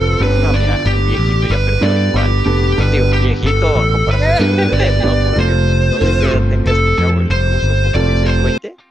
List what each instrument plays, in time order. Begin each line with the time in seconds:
Already playing: picked electric bass F1, upright piano C4 F4 A4 B4 C5, lead electric guitar A4
0.20 picked electric bass G1, upright piano G2 D3 B3 D4 G4 B4, lead electric guitar B4
0.54 lead electric guitar D5
0.86 picked electric bass G1, lead electric guitar G4
1.18 picked electric bass A1
1.50 picked electric bass G1, lead electric guitar B4
1.81 picked electric bass G2, upright piano B3 D4 G4 A4, lead electric guitar D5
2.14 picked electric bass G1, lead electric guitar G4
2.46 picked electric bass F1, upright piano B3 D4 G4 A4
2.78 picked electric bass G1, upright piano G2 D3 B3 D4 G4 B4, lead electric guitar B4
3.13 lead electric guitar G4
3.43 picked electric bass G1, lead electric guitar A4
3.76 picked electric bass A1
4.07 picked electric bass G1, lead electric guitar B4
4.39 picked electric bass G2, upright piano B3 D4 G4 A#4
4.47 upright piano B4
4.72 picked electric bass G1, lead electric guitar D5
5.03 picked electric bass G1, upright piano B3 D4 G4 D5
5.35 picked electric bass F1, upright piano C3 A3 C4 F4 A4, lead electric guitar C5
6.00 picked electric bass F1, upright piano A3 C4 F4 C5
6.34 picked electric bass G1
6.66 picked electric bass F1, lead electric guitar A4
6.98 picked electric bass F2, lead electric guitar A4
7.30 picked electric bass F1, lead electric guitar C5
7.63 picked electric bass G1
7.94 picked electric bass F1, upright piano C3 A3 C4 F4 A4, lead electric guitar D5
8.26 lead electric guitar C5